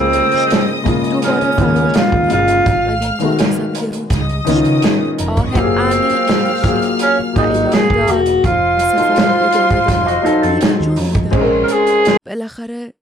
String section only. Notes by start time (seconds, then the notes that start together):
Already playing: D#5 D#6
2.67 F5 F6
4.11 D#5 D#6
5.20 A#4 A#5
5.29 B4 B5
5.37 C#5 C#6
5.47 D#5 D#6
5.55 F5 F6
8.44 C5 C6
11.33 C5 C6